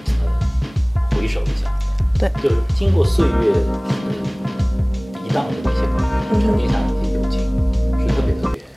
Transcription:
0.06 A#1, snare, open hi-hat
0.27 tabla na
0.41 C2, kick, open hi-hat, tabla na
0.61 snare, tabla na
0.76 kick, open hi-hat
0.96 kick, tabla na
1.11 G1, snare, open hi-hat, tabla na
1.31 closed hi-hat, tabla na
1.46 snare, open hi-hat
1.65 closed hi-hat, tabla na
1.81 open hi-hat, tabla na
2.00 kick, tabla na
2.15 kick, open hi-hat
2.35 snare, tabla na
2.50 kick, open hi-hat, tabla na
2.69 kick, open hi-hat, tabla na
2.86 F2, snare
3.04 A#1, kick, open hi-hat, tabla na
3.19 C2 G3 C4 D#4 A#4 D#5, kick, open hi-hat, tabla na
3.24 A#4
3.40 snare, tabla na
3.54 kick, open hi-hat
3.74 closed hi-hat, tabla na
3.89 snare, open hi-hat, tabla na
4.10 snare, tabla na
4.24 snare, open hi-hat
4.44 snare, tabla na
4.59 kick, open hi-hat, tabla na
4.79 kick, tabla na
4.94 open hi-hat
5.15 tabla na
5.29 snare, open hi-hat, tabla na
5.49 snare, tabla na
5.64 A#1 G3 C4 D#4 C5, snare, open hi-hat
5.84 tabla na
5.98 C2 G3 C4 D#4, kick, open hi-hat, tabla na
6.03 A#4
6.19 snare, tabla na
6.34 kick, open hi-hat
6.53 kick, tabla na
6.69 G1, snare, open hi-hat, tabla na
6.88 closed hi-hat, tabla na
7.04 open hi-hat
7.23 closed hi-hat, tabla na
7.38 open hi-hat, tabla na
7.58 kick, tabla na
7.73 A#1, open hi-hat
7.93 tabla na
8.09 snare, open hi-hat, tabla na
8.28 kick, tabla na
8.43 G3 C4 D#4 C5, open hi-hat

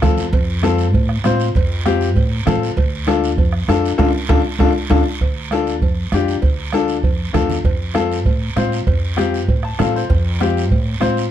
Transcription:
0.01 D2 C4 F4 A4, bombo low, bombo rim, cowbell, high conga, low conga, short guiro
0.17 E2, short guiro
0.33 F2, bombo low, cowbell, high conga, long guiro
0.62 C4 F4 A4, bombo rim, cowbell, high conga, short guiro
0.78 short guiro
0.93 A2, bombo low, cowbell, high conga, long guiro
1.09 bombo rim
1.24 A2 C4 F4 C5, bombo rim, cowbell, high conga, short guiro
1.40 short guiro
1.55 F2, bombo low, cowbell, high conga, long guiro
1.86 C4 F4 G4, bombo rim, cowbell, high conga, short guiro
2.01 short guiro
2.16 A2, bombo low, cowbell, high conga, long guiro
2.46 A2 C4 F4 A4, bombo rim, cowbell, high conga, low conga, short guiro
2.63 short guiro
2.77 D2, bombo low, cowbell, high conga, long guiro
3.07 D4 F4 A4, bombo rim, cowbell, high conga, short guiro
3.24 short guiro
3.38 F2, bombo low, cowbell, high conga, long guiro
3.53 bombo rim
3.68 F2 D4 F4 A4, bombo rim, cowbell, high conga, short guiro
3.85 short guiro
3.98 D2 D4 F4 A4, bombo low, high conga, high timbale, long guiro
4.29 D2 D4 F4 A4, bombo low, high conga, high timbale
4.59 D2 D4 F4 A4, bombo low, high conga, high timbale, long guiro
4.90 D2 D4 F4 A4, bombo low, high conga, high timbale, long guiro
5.21 D2, bombo low, cowbell, high conga, long guiro
5.51 D4 F4 A4, bombo rim, cowbell, high conga, short guiro
5.67 short guiro
5.81 F2, bombo low, cowbell, high conga, long guiro
6.12 F2 D4 F4 G4, bombo rim, cowbell, high conga, short guiro
6.28 short guiro
6.42 D2, bombo low, cowbell, high conga, long guiro
6.72 D4 F4 A4, bombo rim, cowbell, high conga, short guiro
6.88 short guiro
7.03 F2, bombo low, cowbell, high conga, long guiro
7.33 E2 D4 F4 A4, bombo low, bombo rim, cowbell, high conga, low conga, short guiro
7.50 low conga, short guiro
7.64 F2, bombo low, cowbell, high conga, long guiro
7.94 C4 F4 A4, bombo rim, cowbell, high conga, short guiro
8.12 short guiro
8.25 A2, bombo low, cowbell, high conga, long guiro
8.56 A2 C4 F4 C5, bombo rim, cowbell, high conga, short guiro
8.72 short guiro
8.87 F2, bombo low, cowbell, high conga, long guiro
9.17 C4 F4 G4, bombo rim, cowbell, high conga, short guiro
9.34 short guiro
9.48 A2, bombo low, cowbell, high conga, long guiro
9.63 A5, bombo rim
9.78 A2 C4 F4 A4 F5, bombo rim, cowbell, high conga, low conga, low timbale, short guiro
9.96 C5, short guiro
10.10 F2, bombo low, cowbell, high conga, long guiro
10.40 C4 F4 G4, bombo rim, cowbell, high conga, short guiro
10.57 short guiro
10.71 A2, bombo low, cowbell, high conga, long guiro
11.00 A2 C4 F4 C5, bombo rim, cowbell, high conga, short guiro
11.17 short guiro

